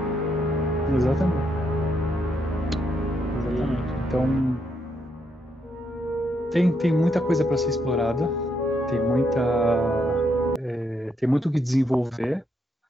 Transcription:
Already playing: synth drone G#1 D#2, soft synth lead G#4
4.43 synth drone G#1 D#2, ambient pad B3
5.11 ambient pad G#4
5.62 soft synth lead A#4
5.77 ambient pad C#4
6.79 soft synth lead B4
8.58 soft synth lead C#5
9.15 soft synth lead B4

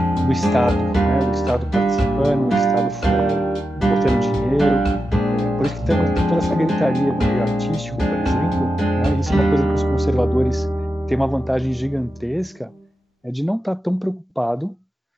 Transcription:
Already playing: upright bass F2, nylon-string guitar F3 G#3 C4 D4
0.16 upright bass F2, closed hi-hat, shaker
0.42 nylon-string guitar G#3 C4 D4, closed hi-hat, shaker
0.67 kick, cross-stick, closed hi-hat, shaker
0.94 upright bass D#2, nylon-string guitar D#3 G3 D4 F4, kick, closed hi-hat
1.21 closed hi-hat
1.47 cross-stick, closed hi-hat
1.72 upright bass A#1, nylon-string guitar G3 D4 F4, closed hi-hat
1.99 upright bass A#1, nylon-string guitar A#2, kick, cross-stick, closed hi-hat
2.25 upright bass A#1, closed hi-hat
2.51 nylon-string guitar G3 D4 F4, closed hi-hat
2.77 closed hi-hat
3.02 upright bass D#2, nylon-string guitar D#3 G3 D4 F4, kick, cross-stick, closed hi-hat
3.29 closed hi-hat
3.55 closed hi-hat
3.81 upright bass A#1, nylon-string guitar G3 D4 F4, kick, closed hi-hat
4.07 upright bass A#1, nylon-string guitar A#2, kick, cross-stick, closed hi-hat
4.34 upright bass A#1, closed hi-hat
4.59 nylon-string guitar G3 D4 F4, closed hi-hat
4.85 kick, cross-stick, closed hi-hat
5.11 upright bass A#1, nylon-string guitar A#2 G#3 C4 D4, kick, closed hi-hat
5.38 closed hi-hat
5.64 cross-stick, closed hi-hat
5.90 upright bass F2, nylon-string guitar G#3 C4 D4, closed hi-hat
6.16 upright bass F2, nylon-string guitar F3, kick, cross-stick, closed hi-hat
6.41 upright bass F2, closed hi-hat
6.68 nylon-string guitar G#3 C4 D4, closed hi-hat
6.95 closed hi-hat
7.20 upright bass A#1, nylon-string guitar A#2 G#3 C4 D4, kick, cross-stick, closed hi-hat
7.47 closed hi-hat
7.73 closed hi-hat
7.99 upright bass F2, nylon-string guitar G#3 C4 D4, kick, closed hi-hat
8.25 upright bass F2, nylon-string guitar F3, kick, cross-stick, closed hi-hat
8.51 upright bass F2, closed hi-hat
8.78 nylon-string guitar G#3 C4 D4, closed hi-hat
9.04 kick, cross-stick, closed hi-hat
9.26 nylon-string guitar D#3
9.30 upright bass D#2, nylon-string guitar G3, kick
9.37 nylon-string guitar D4
9.41 nylon-string guitar F4

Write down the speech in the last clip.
do Estado, né? O Estado participando, o Estado é, botando dinheiro. É, por isso que tem, tem, toda essa gritaria no meio artístico, por exemplo, né? Isso é uma coisa que os conservadores têm uma vantagem gigantesca, é de não estar tá tão preocupado